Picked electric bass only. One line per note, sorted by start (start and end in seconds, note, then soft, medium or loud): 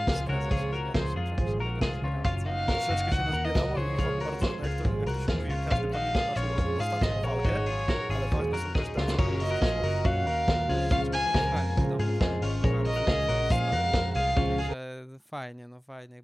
0.07 0.26 C#2 medium
0.28 0.47 C#2 medium
0.51 0.88 C#2 medium
0.94 1.13 C#2 medium
1.15 1.34 F2 medium
1.38 1.56 G#1 medium
1.59 1.81 A#1 medium
1.81 2.00 C2 medium
2.02 2.21 C#2 medium
2.25 2.76 F#1 medium
2.90 3.08 F#1 medium
3.12 3.30 C#2 medium
3.32 3.51 D#2 medium
3.55 3.74 C#2 medium
3.76 4.41 C#2 medium
4.62 4.81 C#2 medium
4.85 5.03 G#1 medium
5.06 5.25 C2 medium
5.28 5.46 D#2 medium
5.49 5.68 C#2 medium
5.72 6.23 A#1 loud
6.36 6.55 A#1 medium
6.58 6.76 F2 medium
6.79 6.98 G#2 medium
7.01 7.20 G#1 medium
7.23 7.41 A#1 medium
7.45 7.96 G#1 medium
8.09 8.28 G#1 medium
8.32 8.52 D#2 medium
8.52 8.75 F2 medium
8.75 8.93 D#2 medium
8.96 9.15 C#2 medium
9.19 9.55 F#1 loud
9.61 9.80 A#1 medium
9.82 10.01 F#1 medium
10.05 10.26 F#2 loud
10.26 10.44 D#2 medium
10.48 10.66 D#2 medium
10.69 11.24 C#2 medium
11.34 11.52 C#2 medium
11.55 11.74 F2 medium
11.77 11.96 C#3 loud
11.99 12.17 G#2 medium
12.21 12.39 F2 medium
12.41 12.60 G#1 medium
12.64 13.01 A#1 loud
13.07 13.25 C#2 medium
13.29 13.47 A#1 medium
13.50 13.73 A#2 loud
13.72 13.90 F2 medium
14.15 14.33 C2 medium
14.36 14.73 C#2 loud